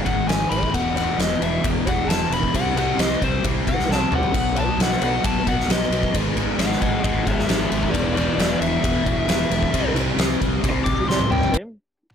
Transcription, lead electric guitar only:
0.06 F#5
0.28 G#5
0.49 B5
0.74 F#5
0.97 F#5
1.21 D#5
1.43 E5
1.89 F#5
2.09 A5
2.33 B5
2.56 F#5
2.78 F#5
3.00 D#5
3.24 C5
3.68 F#5
3.92 A5
4.15 F#5
4.37 F#5
4.59 A5
4.82 F#5
5.04 F#5
5.26 A5
5.48 F#5
5.71 D#5
6.59 D#5 F#5
6.82 D#5 F#5
7.03 D#5 F#5
7.27 G#4 E5
7.48 G#4 E5
7.70 G#4 E5
7.91 B4 D5
8.13 B4 D5
8.36 B4 D5
8.61 E5
10.84 D6
11.09 C6
11.31 G5

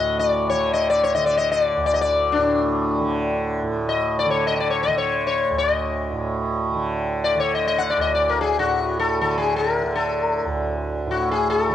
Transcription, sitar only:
Already playing: D#5
0.19 D5
0.50 C#5
0.73 D#5
0.90 D5
1.03 C#5
1.15 D#5
1.26 D5
1.37 D#5
1.52 D#5
1.63 D5
1.86 D5
1.94 D#5
2.01 D5
2.32 D4
3.89 D#5
4.19 D5
4.30 C#5
4.47 D#5
4.56 D#5
4.60 D5
4.70 C#5
4.83 D#5
4.98 C#5
5.27 C#5
5.58 D#5
7.24 D5
7.40 C#5
7.55 D#5
7.67 D#5
7.78 F#5
7.90 D5
8.01 D#5
8.15 D5
8.29 A#4
8.41 G#4
8.59 F#4
8.99 A4
9.21 A4
9.38 G#4
9.56 A#4
9.96 A4
11.11 F#4
11.31 G#4
11.50 A4

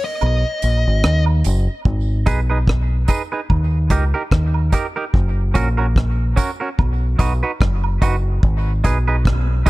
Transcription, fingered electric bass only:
0.23 B1
0.64 A#1
0.87 G#1
1.05 D#2
1.46 F#1
1.86 G#1
2.28 B1
3.51 D#2
3.91 C#2
4.32 D#2
5.15 F#1
5.56 A#1
6.80 B1
7.20 B1
7.61 F#1
8.02 F#1
8.44 G#1
8.85 B1

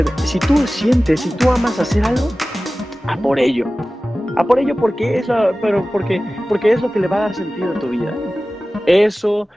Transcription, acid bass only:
0.07 D#3
0.18 D#4
0.31 D#3
0.43 D#4
0.67 D#4
0.81 G#3
1.06 D#3
1.17 D#4
1.31 D#3
1.42 D#4
1.67 D#4
1.80 G#3
2.05 D#3
2.16 D#4
2.30 D#3
2.41 D#4
2.66 D#4
2.79 G#3
3.04 A#2
3.15 A#3
3.29 A#2
3.40 A#3
3.65 A#3
3.79 D#3
4.03 A#2
4.15 A#3
4.28 A#2
4.40 A#3
4.64 A#3
4.78 D#3
5.03 A#2
5.14 A#3
5.28 A#2
5.39 A#3
5.63 A#3
5.77 D#3
6.02 A#2
6.13 A#3
6.27 A#2
6.38 A#3
6.63 A#3
6.76 D#3
7.01 D#3
7.12 D#4
7.26 D#3
7.37 D#4
7.62 D#4
7.75 G#3
8.00 D#3
8.11 D#4
8.25 D#3
8.36 D#4
8.61 D#4
8.74 G#3

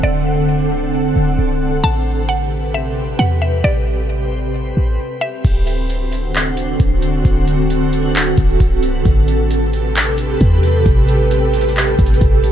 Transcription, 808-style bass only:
0.03 D1
1.16 D1
1.39 C1
1.84 A1
3.19 E2
3.64 A1
4.77 A1
5.45 D1
6.80 D1
7.25 D1
8.38 D1
8.60 C1
9.06 A1
10.41 E2
10.86 A1
11.99 A1
12.21 A1

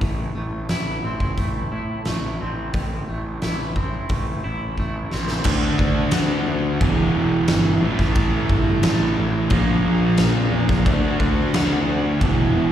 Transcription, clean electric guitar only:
Already playing: A3 E4
0.02 A2
0.35 A3
0.70 E4
1.04 C4
1.38 A3
1.72 E4
2.07 A3
2.41 C4
2.75 A2
3.08 A3
3.43 E4
3.76 C4
4.11 A3
4.44 E4
4.79 A3
5.13 C4

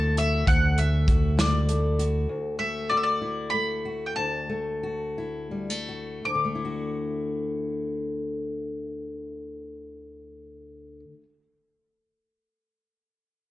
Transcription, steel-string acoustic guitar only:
Already playing: D2 A3 E4 F#4
0.18 F#4
0.47 D2
0.78 A3
1.08 F#4
1.37 E4
1.69 A3
1.99 F#4
2.29 D2
2.59 A3
2.91 F#4
3.21 E4
3.54 A3
3.85 F#4
4.17 D2
4.49 A3
4.83 F#4
5.18 E4
5.51 G3
5.70 A3
5.88 F#4
6.25 D2
6.35 D3
6.45 A3
6.55 E4
6.65 F#4

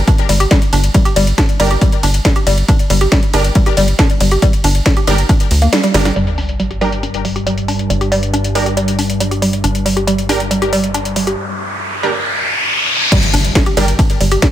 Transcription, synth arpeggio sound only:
0.08 D4
0.29 G3
0.40 G4
0.51 G3
0.73 D4
0.94 G3
1.05 G4
1.16 G3
1.38 D4
1.60 G3
1.71 G4
1.82 G3
2.03 D4
2.25 G3
2.36 G4
2.47 G3
2.69 D4
2.90 G3
3.01 G4
3.12 G3
3.34 D4
3.55 G3
3.66 G4
3.77 G3
3.99 D4
4.21 G3
4.32 G4
4.42 G3
4.64 D4
4.86 G3
4.97 G4
5.08 G3
5.29 D4
5.62 A#3
5.73 G3
5.84 G3
5.94 G3
6.05 G3
6.16 G3
6.38 D4
6.60 G3
6.71 G4
6.81 G3
7.03 D4
7.25 G3
7.36 G4
7.46 G3
7.68 D4
7.90 G3
8.01 G4
8.12 G3
8.33 D4
8.55 G3
8.66 G4
8.77 G3
8.99 D4
9.20 G3
9.31 G4
9.42 G3
9.64 D4
9.86 G3
9.97 G4
10.07 G3
10.29 D4
10.51 G3
10.62 G4
10.73 G3
10.94 D4
11.16 G3
11.27 G4
13.12 G3
13.34 D4
13.55 G3
13.66 G4
13.77 G3
13.99 D4
14.21 G3
14.32 G4
14.42 G3

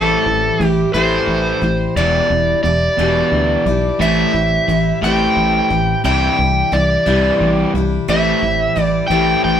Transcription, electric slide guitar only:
Already playing: A4
0.66 G4
0.94 C5
1.97 D5
2.63 D5
4.01 E5
5.04 G5
6.05 G5
6.73 D5
8.10 E5
8.83 D5
9.08 G5
9.44 G5

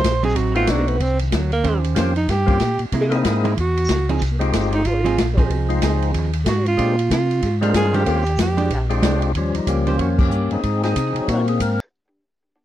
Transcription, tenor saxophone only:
Already playing: C5
0.25 G#4
0.36 F#4
0.56 F4
0.70 D4
0.88 B3
1.02 C4
1.21 D#3
1.33 F#3
1.53 A#3
2.17 D#4
2.30 G4
3.47 D#4
3.60 F#4
4.75 D#4
4.86 F4
6.48 F#4
6.68 F4
7.12 F4
7.76 G#4
7.96 G4
8.41 G4

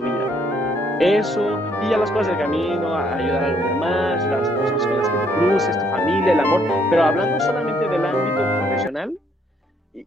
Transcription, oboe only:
Already playing: D#5
0.28 F5
0.52 G5
0.75 G#5
0.99 G5
1.23 F5
1.48 D#5
1.72 D5
1.96 C5
2.20 A#4
2.44 C5
2.69 F5
3.15 G5
3.39 G#5
3.62 A#5
3.85 G#5
4.09 G5
4.32 F5
4.56 D#5
4.78 D5
5.03 C5
5.26 D5
5.49 G5
5.97 A5
6.22 A#5
6.44 C6
6.69 A#5
6.93 G#5
7.16 G5
7.39 F5
7.64 D#5
7.88 D5
8.12 D#5
8.36 F5
8.60 G5

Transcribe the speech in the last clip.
vida. Eso, y ya las cosas del camino, ayudar a los demás, las personas con las que te cruces, tu familia, el amor. Pero hablando solamente del ámbito profesional,